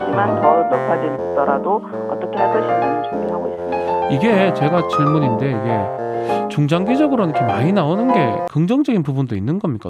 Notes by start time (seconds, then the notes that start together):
Already playing: G2 F#3 A#3 C4 F#5
0.00 F#4 C5 D5
0.12 D4 F#4 A#4 D5
0.27 F3 A3 A#3 D#4 D#5
0.42 F4 A#4 D5 F5
0.72 C3
0.88 E3 A#3 D4
1.17 F2
1.47 G3 A3 D#4
1.92 A2
2.33 A#2 G#5 A5
2.38 A4 D#5 F5
2.52 D#4 A4 C5 D#5
2.68 F4 C5 D5 F5
2.82 G#4 D5 F5 G#5
3.12 F2 G#3 C4 D4
3.57 F2
3.72 G#5
3.88 A5
4.02 G5
4.17 A5
4.28 C3 G3 A3 A#5
4.32 D#4
4.37 F5
4.47 D#5
4.61 G5
4.76 F2 C6
4.93 D#6
5.06 D6
5.22 G3 A3 D#4 A5
5.52 C3
5.68 A4 D#5 F5 A5
5.98 A#2
6.13 F4 A4 C5 F5
6.28 G#3 C4 D4 G#4 D5 F5 G#5
6.73 F2
6.88 G#4 D5 F5 G#5
7.18 B2
7.34 F4 C5 D5 F5
7.48 F3 G#3 D4 G4 G5
7.93 F3
8.08 F3 G#3 D4 B4 F5 G#5 B5
8.38 F3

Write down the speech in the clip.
하지만 더 높아지더라도 어떻게 할 것인지는 준비하고 있습니다. 이게 제가 질문인데 이게 중장기적으로는 이렇게 많이 나오는 게 긍정적인 부분도 있는 겁니까?